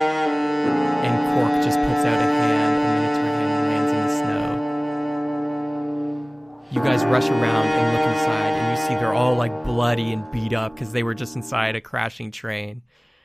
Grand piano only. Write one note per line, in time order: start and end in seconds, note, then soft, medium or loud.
0.00 0.64 G2 soft
0.00 0.63 F3 soft
0.00 0.64 A#3 soft
0.00 0.64 D4 soft
0.00 0.65 G4 soft
0.64 6.87 A#2 soft
0.64 6.88 F3 soft
0.64 6.89 C4 soft
0.64 6.87 D4 soft
0.68 6.90 G#4 medium
6.76 10.13 D#2 medium
6.82 10.19 D#3 soft
6.89 10.26 D4 soft
6.95 10.32 F4 soft
7.01 10.38 G4 medium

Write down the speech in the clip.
And Cork just puts out a hand, a minotaur hand, and lands in the snow. You guys rush around and look inside, and you see they're all like bloody and beat up because they were just inside a crashing train.